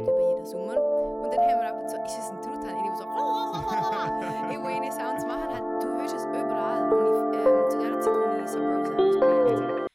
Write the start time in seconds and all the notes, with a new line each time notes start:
Already playing: A3 D4 A4 C5 F5
0.07 C5, shaker
0.45 shaker
0.54 shaker
0.68 shaker
0.76 D5
1.00 shaker
1.37 F5
1.46 shaker
1.84 shaker
1.92 shaker
2.30 shaker
2.38 shaker
2.54 shaker
2.84 shaker
3.31 shaker
3.69 shaker
3.77 shaker
4.15 shaker
4.23 shaker
4.38 shaker
4.69 shaker
5.15 shaker
5.53 shaker
5.61 G4, shaker
6.00 shaker
6.08 shaker
6.23 shaker
6.54 shaker
6.92 A4
7.00 shaker
7.38 shaker
7.46 C5, shaker
7.84 shaker
7.93 shaker
8.07 A4, shaker
8.15 A4
8.39 shaker
8.85 shaker
8.99 G4
9.22 C5, shaker
9.31 shaker
9.69 shaker
9.77 shaker